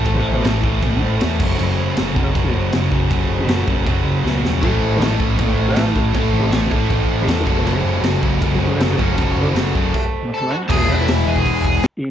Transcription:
0.05 picked electric bass A1, overdriven electric guitar A2 E3 A3, kick, crash
0.26 picked electric bass A1
0.44 picked electric bass A1, overdriven electric guitar A2 E3 A3, snare, crash
0.64 picked electric bass A1, overdriven electric guitar A2 E3 A3, kick
0.82 picked electric bass A1, overdriven electric guitar A2 E3 A3, kick, crash
1.02 picked electric bass A1
1.20 picked electric bass E2, overdriven electric guitar A2 E3, distorted electric guitar A3, snare, crash
1.24 overdriven electric guitar A3
1.40 picked electric bass F#1, overdriven electric guitar F#2 C#3 F#3, kick, crash
1.59 picked electric bass F#1, overdriven electric guitar F#2 C#3 F#3, crash
1.79 picked electric bass F#1
1.95 overdriven electric guitar F#2 C#3 F#3, snare, crash
2.00 picked electric bass F#1
2.15 picked electric bass F#1, overdriven electric guitar F#2 C#3 F#3, kick
2.34 picked electric bass F#1, overdriven electric guitar F#2 C#3 F#3, kick, crash
2.56 picked electric bass F#1
2.72 picked electric bass F#1, overdriven electric guitar F#2 C#3 F#3, snare, crash
2.91 picked electric bass F#1, overdriven electric guitar F#2 C#3 F#3, kick
3.08 picked electric bass F#1, overdriven electric guitar F#2 C#3 F#3, kick, crash
3.30 picked electric bass F#1
3.47 picked electric bass F#1, overdriven electric guitar F#2 C#3 F#3, snare, crash
3.67 picked electric bass F#1, overdriven electric guitar F#2 C#3 F#3, kick
3.86 picked electric bass F#1, overdriven electric guitar F#2 C#3 F#3, kick, crash
4.05 picked electric bass F#1
4.24 picked electric bass C#2, overdriven electric guitar F#2 C#3 F#3, snare
4.42 picked electric bass E1, overdriven electric guitar F#2 C#3 F#3, snare
4.61 picked electric bass A1, overdriven electric guitar A2 E3 A3 C#4 E4 A4, kick, crash
4.82 picked electric bass A1
4.99 picked electric bass A1, overdriven electric guitar A2 E3 A3, snare, crash
5.18 picked electric bass A1, overdriven electric guitar A2 E3 A3, kick
5.38 picked electric bass A1, overdriven electric guitar A2 E3 A3, kick, crash
5.58 picked electric bass A1
5.76 picked electric bass A1, overdriven electric guitar A2 E3 A3, snare, crash
5.95 picked electric bass A1, overdriven electric guitar A2 E3 A3, kick
6.13 picked electric bass A1, overdriven electric guitar A2 E3 A3 C#4 E4 A4, kick, crash
6.33 picked electric bass A1
6.51 picked electric bass A1, overdriven electric guitar A2 E3 A3, snare, crash
6.70 picked electric bass A1, overdriven electric guitar A2 E3 A3, kick
6.89 picked electric bass A1, overdriven electric guitar A2 E3 A3, kick, crash
7.08 picked electric bass A1
7.26 picked electric bass E2, overdriven electric guitar A2 E3 A3, snare, crash
7.44 picked electric bass F#1, overdriven electric guitar F#2 C#3 F#3 C#4 F#4, kick
7.48 overdriven electric guitar A4
7.62 picked electric bass F#1, overdriven electric guitar F#2 C#3 F#3
7.67 crash
7.84 picked electric bass F#1
8.02 picked electric bass F#1, overdriven electric guitar F#2 C#3 F#3, snare, crash
8.21 picked electric bass F#1, overdriven electric guitar F#2 C#3 F#3, kick
8.39 picked electric bass F#1, overdriven electric guitar F#2 C#3 F#3, kick, crash
8.59 picked electric bass F#1
8.77 picked electric bass F#1, overdriven electric guitar F#2 C#3 F#3, crash
8.81 snare
8.96 picked electric bass F#1, overdriven electric guitar F#2 C#3 F#3 C#4, kick
9.00 overdriven electric guitar F#4 A4
9.14 overdriven electric guitar F#2 C#3 F#3, kick, crash
9.19 picked electric bass F#1
9.36 picked electric bass F#1
9.54 picked electric bass F#1, overdriven electric guitar F#2 C#3 F#3, snare, crash
9.75 picked electric bass F#1, overdriven electric guitar F#2 C#3 F#3, kick
9.94 kick, crash
10.34 overdriven electric guitar A4 A5
10.50 overdriven electric guitar F#4 F#5
10.68 picked electric bass E1, overdriven electric guitar E2 B2 E3 G#3 B3 G#4 G#5, kick, crash
10.72 overdriven electric guitar E3 E4
10.89 picked electric bass E1, overdriven electric guitar E4 E5
11.08 picked electric bass E1, snare, open hi-hat
11.25 picked electric bass E1, overdriven electric guitar E2 B2 E3 G#5
11.29 overdriven electric guitar G#4
11.36 kick
11.46 picked electric bass E1, kick, open hi-hat
11.65 kick
11.83 open hi-hat

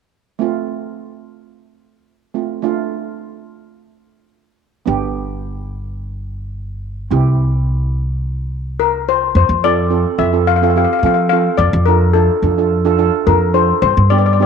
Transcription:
0.39 steel pan A3 C4 F4
2.34 steel pan A3 C4 F4
2.62 steel pan A3 D4 F4
4.86 upright bass G1, steel pan B3 D4 G4
7.11 upright bass C2, steel pan C4 E4 G4
8.80 steel pan A#4
9.09 steel pan C5
9.35 upright bass F2, steel pan C5
9.49 upright bass F2
9.64 steel pan C4 F4 A4 D5
9.90 steel pan C4 F4 A4
10.18 upright bass F2, steel pan C4 F4 A4 E5
10.33 steel pan C4 F4 A4
10.47 steel pan F5
10.56 steel pan F5
10.62 steel pan C4 F4 A4 F5
10.70 steel pan F5
10.76 steel pan C4 F4 G4 F5
10.84 steel pan F5
10.93 steel pan F5
10.99 upright bass F3, steel pan F5
11.04 steel pan C4 F4 A4 F5
11.14 steel pan F5
11.29 steel pan C4 F4 A4 F5
11.58 upright bass F2, steel pan D5
11.73 upright bass F2
11.86 steel pan D4 F4 A4 A#4
12.13 steel pan D4 F4 A4
12.42 upright bass F2, steel pan D4 F4 A4
12.58 steel pan D4 F4 A4
12.85 steel pan D4 F4 A4
12.98 steel pan D4 F4 A4
13.27 upright bass F2, steel pan D4 F4 A4 A#4
13.54 steel pan D4 F4 A4 C5
13.82 upright bass G2, steel pan C5
13.97 upright bass G2
14.10 steel pan B3 D4 G4 D5
14.18 steel pan D5
14.26 steel pan D5
14.33 steel pan D5
14.40 steel pan B3 D4 G4 D5

